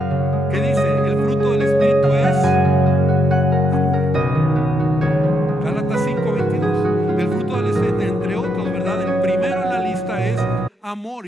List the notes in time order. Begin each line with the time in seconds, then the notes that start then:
Already playing: F#2 C#4 C#5 F5
0.11 C#3
0.33 G#3
0.53 C#4 C#5
0.76 G#3 D#5
0.97 G#4
1.18 C#4
1.40 G#4
1.60 C#4 C#5
1.79 G#3 D#5
2.03 C#3 F5
2.22 F#3 F#5
2.43 F#2 G#5
2.65 C#3
2.86 A#3
3.09 F#4
3.31 C#4 F#5
3.52 A#4
3.73 C#4
3.93 A#4
4.14 B1 D#5
4.35 D#3
4.56 B3
4.80 F#4
5.01 C#2 C#5
5.23 F3
5.48 G#3
5.71 C#4
5.93 G#3 B4
6.16 F3 A#4
6.38 G#2 F#4
6.61 F3 G#4
6.84 G#3 F#4
7.07 C#4 F4
7.31 F3 F#4
7.53 G#2 G#4
7.75 A#1 A#4
7.98 F#3
8.21 C#4
8.43 F#4 B4
8.64 C#4 C#5
8.85 F#4 D#5
9.07 C#4 C#5
9.28 F#4
9.43 G#5
9.50 C#4 F#5
9.72 F#4
9.93 F#3
10.17 A#2
10.37 B1 D#5
10.57 F#3